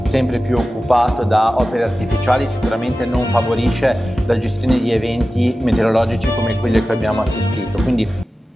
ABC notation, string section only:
X:1
M:4/4
L:1/16
Q:1/4=117
K:Gm
V:1 name="String section"
z16 | [Dd]2 z [Cc] [Dd] [Dd] [Cc]2 [B,B]4 z4 | z16 | [Dd]2 z [Cc] [Dd] [Dd] [Cc]2 [B,B]4 z4 |]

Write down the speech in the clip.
sempre più occupato da opere artificiali sicuramente non favorisce la gestione di eventi meteorologici come quelli a cui abbiamo assistito. Quindi